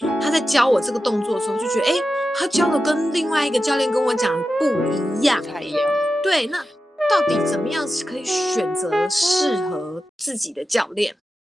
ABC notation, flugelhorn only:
X:1
M:4/4
L:1/16
Q:"Swing 16ths" 1/4=95
K:F#m
V:1 name="Flugelhorn"
z4 G2 G2 A2 B2 c3 z | z4 G2 A4 B2 c3 z | z4 d4 z4 d4 | z4 F4 G2 F4 z2 |]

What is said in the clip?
他在教我这个动作的时候，就觉得哎，他教的跟另外一个教练跟我讲的不一样，不太一样。对，那到底怎么样可以选择适合自己的教练？